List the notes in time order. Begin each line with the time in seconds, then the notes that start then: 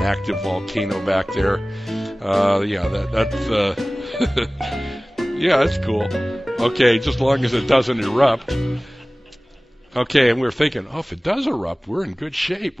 0.00 G2 B4
0.32 D5
0.43 G3 B3 D4 G4 B4, closed hi-hat
0.77 D5
0.90 G3 B3 D4 G4 C#5, snare, closed hi-hat
1.29 B4
1.39 A2 A4, kick, closed hi-hat
1.87 A3 C#4 E4 A4, closed hi-hat
2.33 A3 C#4 E4 A4, snare, closed hi-hat
2.83 B1 C#5, kick, closed hi-hat
3.21 D5
3.31 B3 C#4 D4 F#4 C#5, closed hi-hat
3.77 B3 C#4 D4 F#4 B4, snare, closed hi-hat
4.14 D5
4.24 C#2 F5, kick, closed hi-hat
4.60 F5 F#5
4.67 F#5
4.71 G#3 B3 C#4 F4 F5, closed hi-hat
5.18 G#3 B3 C#4 F4, snare, closed hi-hat
5.54 G#4
5.65 F#2 C#5, kick, closed hi-hat
6.00 B4
6.10 F#3 A#3 C#4 F#4 C#5, closed hi-hat
6.47 A#4
6.58 F#3 A#3 C#4 F#4, snare, closed hi-hat
6.62 F#4
6.84 B4
7.06 B1, kick, closed hi-hat
7.53 F#3 B3 D4 F#4, closed hi-hat
8.01 F#3 B3 D4 F#4, snare, closed hi-hat
8.48 B1 F#3 B3 D4 F#4 B4, kick, crash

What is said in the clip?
active volcano back there. Uh, yeah, that that's uh, yeah, that's cool. Okay, just long as it doesn't erupt. Okay, and we're thinking, oh, if it does erupt, we're in good shape.